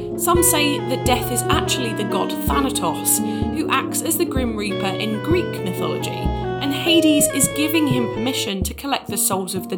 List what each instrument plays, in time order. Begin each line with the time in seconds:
Already playing: bass clarinet A2
0.15 felt piano E4
0.36 bass clarinet B2, felt piano F#4, soprano saxophone B4
0.79 soprano saxophone G#4
1.01 felt piano A4
1.22 soprano saxophone F#4
1.45 felt piano F#4
1.66 felt piano D#4, soprano saxophone E4
1.87 felt piano D#4
2.09 soprano saxophone D#4, felt piano F#4
2.31 felt piano D#4
2.52 bass clarinet A2, felt piano G#4, soprano saxophone A4
2.75 soprano saxophone G#4
3.17 felt piano A3
3.61 felt piano F#4
3.82 felt piano E4
4.04 felt piano E4
4.26 felt piano G#4
4.48 felt piano E4
4.69 bass clarinet B2, felt piano F#4, soprano saxophone C#5
5.14 soprano saxophone B4
5.34 felt piano A4
5.58 soprano saxophone A4
5.77 felt piano F#4
5.99 felt piano D#4, soprano saxophone G#4
6.21 felt piano D#4
6.42 felt piano F#4, soprano saxophone F#4
6.64 felt piano D#4
6.85 bass clarinet A2, felt piano G#4, soprano saxophone D#5
7.30 soprano saxophone C#5
7.50 felt piano A4
7.73 soprano saxophone B4
7.94 felt piano F#4
8.16 felt piano E4, soprano saxophone A4
8.38 felt piano E4